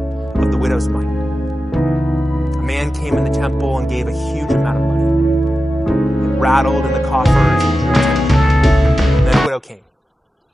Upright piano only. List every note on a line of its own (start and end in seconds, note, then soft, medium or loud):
0.00 0.32 A3 medium
0.00 0.33 C#4 medium
0.00 0.33 E4 medium
0.35 1.70 G#3 medium
0.35 1.71 C4 medium
0.35 1.72 D#4 medium
1.72 3.08 E3 medium
1.72 3.09 B3 medium
1.72 3.09 D#4 medium
3.11 4.46 A3 medium
3.11 4.47 C#4 medium
3.11 4.48 E4 medium
4.48 5.84 A3 medium
4.48 5.84 C#4 medium
4.48 5.85 E4 medium
5.86 7.21 G#3 medium
5.86 7.22 C4 medium
5.86 7.23 D#4 medium
7.24 8.57 E3 medium
7.24 8.58 B3 medium
7.24 8.59 D#4 medium
8.63 9.46 A3 medium
8.63 9.46 C#4 medium
8.63 9.46 E4 medium